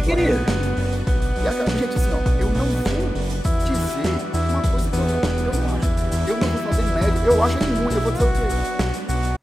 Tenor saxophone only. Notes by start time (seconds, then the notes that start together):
0.18 B3
1.07 B3
3.45 E4
4.34 E4
4.93 B3
5.83 E4
8.20 F#4
9.09 F#4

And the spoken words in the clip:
Eu queria. E a, gente, assim, ó, eu não vou dizer uma coisa que eu não, eu não acho. Eu não vou fazer média. Eu acho ele ruim. Eu vou dizer o quê?